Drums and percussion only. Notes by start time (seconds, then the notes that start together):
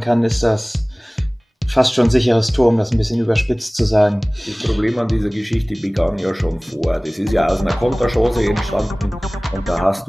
0.31 kick
0.42 closed hi-hat
0.53 open hi-hat
0.64 closed hi-hat
0.75 kick
0.86 closed hi-hat
0.97 open hi-hat
1.07 closed hi-hat
1.18 kick
1.40 open hi-hat
1.51 closed hi-hat
1.62 kick
1.73 closed hi-hat
1.84 open hi-hat
1.94 closed hi-hat
2.05 kick
2.16 closed hi-hat
2.27 open hi-hat
2.38 closed hi-hat
2.49 kick, closed hi-hat
2.60 closed hi-hat
2.70 open hi-hat
2.81 closed hi-hat
2.92 kick
3.03 closed hi-hat
3.14 open hi-hat
3.25 closed hi-hat
3.36 kick, closed hi-hat
3.47 closed hi-hat
3.57 open hi-hat
3.68 closed hi-hat
3.79 kick, closed hi-hat
3.90 closed hi-hat
4.01 open hi-hat
4.12 closed hi-hat
4.23 kick, closed hi-hat
4.33 closed hi-hat
4.44 open hi-hat
4.55 closed hi-hat
4.66 kick, closed hi-hat
4.77 closed hi-hat
4.88 open hi-hat
4.99 closed hi-hat
5.10 kick, closed hi-hat
5.20 closed hi-hat
5.31 open hi-hat
5.42 closed hi-hat
5.53 kick, closed hi-hat
5.64 closed hi-hat
5.75 open hi-hat
5.86 closed hi-hat
5.97 kick, closed hi-hat
6.07 closed hi-hat
6.18 open hi-hat
6.29 closed hi-hat
6.40 kick, closed hi-hat
6.51 closed hi-hat
6.62 open hi-hat
6.73 closed hi-hat
6.83 kick, closed hi-hat
6.94 closed hi-hat
7.05 open hi-hat
7.16 closed hi-hat
7.27 kick, closed hi-hat
7.38 closed hi-hat
7.49 open hi-hat
7.60 closed hi-hat
7.70 kick, clap, closed hi-hat
7.81 closed hi-hat
7.92 open hi-hat
8.03 closed hi-hat
8.14 kick, closed hi-hat
8.25 clap, closed hi-hat
8.36 open hi-hat
8.47 closed hi-hat
8.57 kick, clap, closed hi-hat
8.68 closed hi-hat
8.79 open hi-hat
8.90 closed hi-hat
9.01 kick, closed hi-hat
9.12 closed hi-hat
9.23 open hi-hat
9.33 closed hi-hat
9.44 kick, clap, closed hi-hat
9.55 closed hi-hat
9.66 open hi-hat
9.77 closed hi-hat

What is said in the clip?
kann, ist das fast schon sicheres Tor, um das ein bisschen überspitzt zu sagen. Das Problem an dieser Geschichte begann ja schon vor. Das ist ja aus einer Konterchance entstanden und da hast